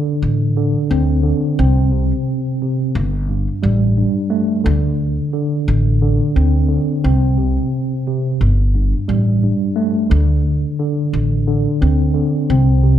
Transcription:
Already playing: tine electric piano D3
0.22 upright bass A1
0.57 tine electric piano D3
0.90 upright bass D2, tine electric piano C4
1.23 tine electric piano D3
1.59 upright bass C2, tine electric piano C4
1.92 tine electric piano C3
2.62 tine electric piano C3
2.95 upright bass G1
3.29 tine electric piano G2
3.63 upright bass A1, tine electric piano G3
3.97 tine electric piano G2
4.30 tine electric piano A3
4.64 upright bass D2, tine electric piano D3
5.33 tine electric piano D3
5.68 upright bass A1
6.02 tine electric piano D3
6.36 upright bass D2, tine electric piano C4
6.68 tine electric piano D3
7.04 upright bass C2, tine electric piano C4
7.38 tine electric piano C3
8.08 tine electric piano C3
8.41 upright bass G1
8.75 tine electric piano G2
9.08 upright bass A1, tine electric piano G3
9.43 tine electric piano G2
9.76 tine electric piano A3
10.10 upright bass D2, tine electric piano D3
10.79 tine electric piano D3
11.13 upright bass A1
11.48 tine electric piano D3
11.81 upright bass D2, tine electric piano C4
12.14 tine electric piano D3
12.50 upright bass C2, tine electric piano C4
12.83 tine electric piano C3

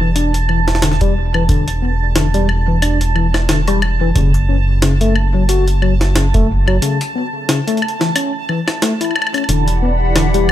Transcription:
Already playing: analog synth bass E1, synth texture A5
0.01 tine electric piano E3
0.16 tine electric piano D4, closed hi-hat
0.34 closed hi-hat
0.49 tine electric piano E3, high woodblock
0.68 snare, closed hi-hat
0.75 snare
0.82 tine electric piano D3, snare, closed hi-hat
0.92 snare
1.01 tine electric piano G3, kick, closed hi-hat
1.34 tine electric piano E3, high woodblock
1.49 tine electric piano D3, kick, closed hi-hat
1.68 closed hi-hat
1.82 tine electric piano B3
2.15 tine electric piano D3, snare, closed hi-hat
2.34 tine electric piano G3, closed hi-hat
2.49 high woodblock
2.68 tine electric piano E3
2.82 tine electric piano D4, closed hi-hat, high woodblock
3.01 closed hi-hat
3.16 tine electric piano E3, high woodblock
3.34 snare, high woodblock
3.49 tine electric piano D3, snare, closed hi-hat
3.68 tine electric piano G3, closed hi-hat, high woodblock
3.82 high woodblock
4.01 tine electric piano E3
4.15 analog synth bass F#1, tine electric piano C#3, kick, closed hi-hat
4.34 closed hi-hat
4.49 tine electric piano C#4
4.82 tine electric piano C#3, snare, closed hi-hat
5.01 tine electric piano A3, closed hi-hat
5.16 high woodblock
5.34 tine electric piano F#3
5.49 tine electric piano F#4, closed hi-hat
5.68 closed hi-hat
5.82 tine electric piano F#3, high woodblock
6.01 snare, closed hi-hat
6.15 tine electric piano C#3, snare, closed hi-hat
6.34 tine electric piano A3, kick, closed hi-hat
6.68 tine electric piano F#3, high woodblock
6.82 tine electric piano C#3, closed hi-hat
7.01 closed hi-hat
7.15 tine electric piano B3
7.49 tine electric piano C#3, snare, closed hi-hat
7.68 tine electric piano A3, closed hi-hat
7.77 closed hi-hat
7.82 high woodblock
7.88 closed hi-hat
8.01 tine electric piano E3, snare, closed hi-hat
8.16 tine electric piano C#4, closed hi-hat, high woodblock
8.49 tine electric piano E3, high woodblock
8.68 snare, closed hi-hat, high woodblock
8.82 tine electric piano A3, snare, closed hi-hat
9.01 tine electric piano E4, closed hi-hat, high woodblock
9.04 high woodblock
9.11 high woodblock
9.16 high woodblock
9.22 high woodblock
9.27 high woodblock
9.34 tine electric piano C#4, closed hi-hat, high woodblock
9.38 high woodblock
9.44 high woodblock
9.49 analog synth bass E1, tine electric piano D3, analog synth pad E3 E4 G4 D5 F#5, synth texture B5, closed hi-hat
9.68 closed hi-hat
9.82 tine electric piano B3
10.16 tine electric piano D3, snare, closed hi-hat, high woodblock
10.34 tine electric piano G3, closed hi-hat

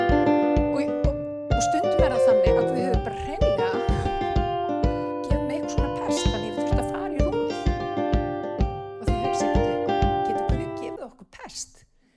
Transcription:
Already playing: steel-string acoustic guitar B3 F4 G4
0.09 steel-string acoustic guitar G2 D4, kick
0.26 steel-string acoustic guitar D4
0.42 steel-string acoustic guitar B3
0.57 steel-string acoustic guitar G2, kick
0.88 steel-string acoustic guitar B3
1.04 steel-string acoustic guitar D3, kick
1.50 steel-string acoustic guitar D3 F5, kick
1.83 steel-string acoustic guitar F#4 D5
1.99 steel-string acoustic guitar D3 C5, kick
2.14 steel-string acoustic guitar D5
2.30 steel-string acoustic guitar F#4 C5
2.46 steel-string acoustic guitar E3 A#4, kick
2.61 steel-string acoustic guitar F#4
2.79 steel-string acoustic guitar F#3
2.94 steel-string acoustic guitar G2 G4, kick
3.41 steel-string acoustic guitar G2 D5, kick
3.58 steel-string acoustic guitar A#4
3.73 steel-string acoustic guitar F4 G4
3.89 steel-string acoustic guitar G2 F4, kick
4.05 steel-string acoustic guitar G4
4.21 steel-string acoustic guitar F4
4.36 steel-string acoustic guitar G2 F4, kick
4.69 steel-string acoustic guitar D4
4.83 steel-string acoustic guitar G2 B4, kick
5.30 steel-string acoustic guitar G2 D4, kick
5.63 steel-string acoustic guitar F4
5.77 steel-string acoustic guitar G2 B4, kick
6.08 steel-string acoustic guitar D4
6.17 steel-string acoustic guitar F4
6.26 steel-string acoustic guitar G2, kick
6.57 steel-string acoustic guitar D4
6.71 steel-string acoustic guitar G2 G4, kick
7.19 steel-string acoustic guitar G2 D5, kick
7.32 steel-string acoustic guitar A#4
7.50 steel-string acoustic guitar F4 G4
7.66 steel-string acoustic guitar G2 F4, kick
7.80 steel-string acoustic guitar G4
7.97 steel-string acoustic guitar D4 F4
8.12 steel-string acoustic guitar G2 G4, kick
8.43 steel-string acoustic guitar D4
8.58 steel-string acoustic guitar G2 G4, kick
9.07 steel-string acoustic guitar G2 F4, kick
9.24 steel-string acoustic guitar G4
9.40 steel-string acoustic guitar D4 F4
9.55 steel-string acoustic guitar G2 A#4, kick
9.87 steel-string acoustic guitar F4 G4
10.02 steel-string acoustic guitar G2, kick
10.35 steel-string acoustic guitar D4
10.49 steel-string acoustic guitar C3 E4, kick

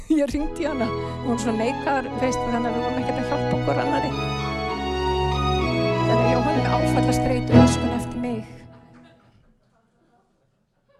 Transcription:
0.39 double bass section E1, cello section E2, viola section E4 G#4, violin section B4 G#5
0.69 violin section C#6
1.00 violin section B5
1.27 viola section C#4 G#4, violin section G#5
1.59 violin section A5
1.88 violin section G#5
2.14 double bass section E1, cello section E2, viola section D#4 B4, violin section F#5 B5
2.72 violin section A5
2.99 double bass section B1, cello section B2, viola section B4, violin section G#5
3.57 violin section F#5
3.86 double bass section C#2, cello section C#3, viola section E4 A4, violin section A5
4.15 violin section D#6
4.44 violin section C#6
4.73 double bass section C#2, cello section C#3, viola section F#4, violin section A#5
5.33 violin section D#6
5.63 double bass section B1, cello section B2, viola section E4 G#4, violin section E5 C#6
5.93 violin section B5
6.24 violin section G#5
6.54 double bass section B1, cello section B2, viola section D#4 B4, violin section D#5 F#5
7.51 double bass section E1, cello section E2, viola section B3 E4, violin section G#4 B4 E5

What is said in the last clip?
ég ringdi hana. Við vorum svo neikvæðar, veist þannig að við vorum ekkert að hjálpa okkur annari. Þannig að Jóhann er með áfallastreitur öskun eftir mig.